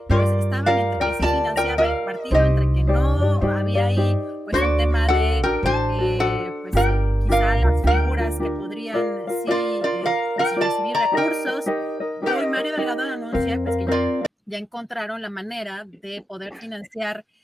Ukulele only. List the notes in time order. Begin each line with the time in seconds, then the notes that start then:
Already playing: F4 A#4 F5
0.10 F4 G4 A#4 D5
0.66 F4 G4 A#4 D5
1.00 F4 A#4 D5
1.22 F4 G4 A#4 D5
1.57 F4 A#4 D5
1.78 F4 G4 A#4 D5
2.31 D#4 G4 C5
2.87 D#4 G4 C5 D5
3.21 D#4 G4 D5
3.41 D#4 G4 C5 D5
3.75 D#4 G4 D5
3.97 D#4 G4 C5 D5
4.53 D4 F#4 A4 C5
5.08 D4 F#4 A4 C5
5.44 D4 F#4 A4
5.64 D4 F#4 A4 C5
5.99 D4 F#4 A4
6.18 D4 F#4 A4 C5
6.75 D4 F4 G4 A#4
7.28 D4 F4 G4 A#4
7.63 D4 F4 A#4
7.83 D4 F4 G4 A#4
8.18 D4 F4 A#4
8.39 D4 F4 G4 A#4
8.94 F4 A#4 D5 F5
9.27 F4 A#4 F5
9.47 F4 A#4 D5 F5
9.81 F4 A#4 F5
10.01 F4 A#4 D5 F5
10.36 F4 A#4 F5
10.57 F4 A#4 D5 F5
11.12 D#4 G4 A#4 D#5
11.47 D#4 A#4 D#5
11.66 D#4 G4 A#4 D#5
12.00 D#4 A#4 D#5
12.22 D#4 G4 A#4 D#5
12.57 D#4 A#4 D#5
12.77 D#4 G4 A#4 D#5
13.32 C4 A#4 C5 F5
13.66 C4 A#4 F5
13.87 C4 A#4 C5 F5
14.21 A#4 F5